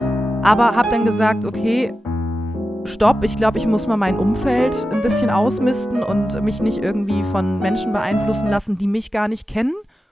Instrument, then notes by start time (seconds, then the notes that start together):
grand piano
0.00 C2 C3 D#4 D#5
0.48 F3 G#3 D#4 G4 G5
0.84 G#4 G#5
1.01 G#2
1.53 F#3 G#3 C4 E4
2.05 E2
2.54 F#3 G#3 C4 E4
3.05 C#2
3.55 E3 B3 C#4 D#4
4.06 G#1 G#4
4.42 F#4
4.56 E3 B3 C#4 D#4 G#4
4.75 A4
4.93 C#5
5.06 G#2
5.11 D5
5.44 F#4
5.57 G#3 B3 F#4 B4
5.95 D#5
6.09 C#2
6.59 A3 B3 C#4 F4
7.10 F#2
7.60 F#3 A3 E4 F#5
7.95 D#5
8.11 C#2 C#3 E5
8.46 D#5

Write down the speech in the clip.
Aber habe dann gesagt, okay, stopp, ich glaube, ich muss mal mein Umfeld ein bisschen ausmisten und mich nicht irgendwie von Menschen beeinflussen lassen, die mich gar nicht kennen